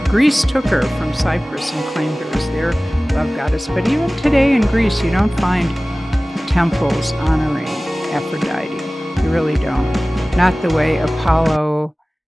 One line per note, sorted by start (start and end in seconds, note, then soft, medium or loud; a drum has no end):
0.00 0.57 D#3 medium
0.00 0.59 B3 medium
0.00 3.05 B3 medium
0.00 0.05 C#4 medium
0.00 0.61 C#4 medium
0.00 1.95 F#4 medium
0.00 3.05 D#5 medium
0.00 3.06 C#6 medium
0.05 1.54 C#4 medium
0.05 kick loud
0.05 ride medium
0.27 snare soft
0.44 kick loud
0.44 ride medium
0.63 1.16 A#1 loud
0.63 1.15 D#3 medium
0.63 1.16 B3 medium
0.63 1.17 C#4 medium
0.63 1.32 D#5 medium
0.63 snare medium
0.82 snare loud
0.82 ride medium
1.19 1.38 A#1 loud
1.19 1.53 D#3 medium
1.19 1.54 B3 medium
1.19 1.54 C#4 medium
1.19 kick medium
1.19 ride medium
1.56 3.06 D#3 medium
1.56 3.08 B3 medium
1.56 open hi-hat medium
1.62 3.09 C#4 medium
1.78 2.28 B4 medium
1.95 2.30 F#4 medium
1.95 ride medium
2.33 2.74 A#1 medium
2.33 2.56 C#4 medium
2.33 3.03 A#4 medium
2.33 snare loud
2.33 ride medium
2.72 2.90 F#2 medium
2.72 ride medium
2.93 3.08 D#2 medium
3.09 3.27 D#2 loud
3.09 4.58 C#4 medium
3.09 3.62 A#4 loud
3.09 9.13 F5 medium
3.09 11.57 C#6 medium
3.09 kick loud
3.09 ride loud
3.48 kick medium
3.48 ride medium
3.67 4.20 A#1 medium
3.67 4.19 D#3 medium
3.67 4.19 C#4 medium
3.67 4.20 F4 medium
3.67 4.20 F#4 medium
3.67 4.19 A#4 medium
3.85 snare loud
3.85 ride medium
4.07 snare medium
4.22 4.42 A#1 loud
4.22 4.56 D#3 medium
4.22 4.57 C#4 medium
4.22 4.58 F4 medium
4.22 4.58 F#4 medium
4.22 4.76 A#4 loud
4.22 ride medium
4.59 6.10 A#1 loud
4.59 6.65 D#3 medium
4.59 6.66 C#4 medium
4.59 ride medium
4.63 6.69 F#3 medium
4.63 6.68 F4 medium
4.84 5.33 G#4 medium
4.99 5.34 F4 medium
4.99 ride medium
5.19 kick loud
5.37 5.60 C#4 medium
5.37 snare loud
5.37 ride medium
5.60 snare soft
5.76 ride medium
6.13 7.61 C#4 medium
6.13 kick loud
6.13 ride medium
6.35 snare soft
6.51 kick medium
6.51 ride medium
6.70 7.24 A#1 loud
6.70 7.22 D#3 medium
6.70 7.23 C#4 medium
6.70 7.23 F4 medium
6.70 7.24 F#4 medium
6.70 7.40 C#5 medium
6.70 snare medium
6.90 snare loud
6.90 ride medium
7.26 7.45 A#1 loud
7.26 7.60 D#3 medium
7.26 7.61 C#4 medium
7.26 7.61 F4 medium
7.26 7.62 F#4 medium
7.26 kick medium
7.26 ride medium
7.63 9.14 D#3 medium
7.63 9.15 C#4 medium
7.63 open hi-hat medium
7.67 9.17 F#3 medium
7.67 9.16 F4 medium
7.87 8.36 A#4 medium
8.03 8.37 F4 medium
8.03 ride medium
8.41 8.64 C#4 medium
8.41 9.11 A#4 medium
8.41 snare loud
8.41 ride medium
8.79 ride medium
9.17 9.35 D#2 loud
9.17 11.57 B3 medium
9.17 10.65 C#4 medium
9.17 9.70 F#4 loud
9.17 11.57 D#5 medium
9.17 kick loud
9.17 ride medium
9.55 kick medium
9.55 ride medium
9.75 10.27 A#1 loud
9.75 10.26 D#3 medium
9.75 10.27 B3 medium
9.75 10.28 C#4 loud
9.75 10.26 F#4 medium
9.94 snare loud
9.94 ride medium
10.16 snare medium
10.31 10.49 A#1 loud
10.31 10.64 D#3 medium
10.31 10.65 B3 medium
10.31 10.66 C#4 medium
10.31 10.84 F#4 loud
10.31 ride medium
10.67 11.57 A#1 medium
10.67 11.57 D#3 medium
10.67 11.57 B3 medium
10.67 ride medium
10.73 11.57 C#4 medium
10.90 11.40 F#4 medium
11.07 11.41 F#4 medium
11.07 ride medium
11.28 kick medium
11.45 11.57 C#4 medium
11.45 snare loud
11.45 ride medium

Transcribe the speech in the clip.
Greece took her from Cyprus and claimed her as their love goddess. But even today in Greece, you don't find temples honoring Aphrodite. You really don't. Not the way Apollo